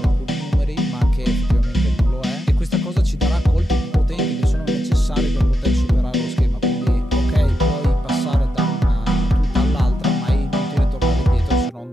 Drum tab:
HH |--o---o---o--oo-|--o---o---o--oo-|--o---o---o--oo-|--o---o---o--oo-|
BD |o---o---o---o---|o---o---o---o---|o---o---o---o---|o---o---o---o---|

HH |--o---o---o--oo-|--o---o---o--oo-|
BD |o---o---o---o---|o---o---o---o---|